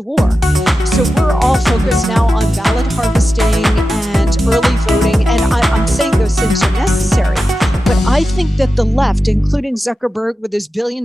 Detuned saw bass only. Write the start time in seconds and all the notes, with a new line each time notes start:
0.18 D2
0.42 D2
0.67 D2
0.92 D2
1.05 D2
1.17 D2
1.42 D2
1.67 D2
1.91 D2
2.16 A1
2.41 A1
2.66 A1
2.90 A1
3.03 A1
3.15 A1
3.40 A1
3.65 A1
3.89 A1
4.14 C2
4.39 C2
4.64 C2
4.89 C2
5.01 C2
5.13 C2
5.38 C2
5.63 C2
5.88 C2
6.13 G1
6.37 G1
6.62 G1
6.87 G1
7.00 G1
7.12 G1
7.37 G1
7.61 G1
7.86 G1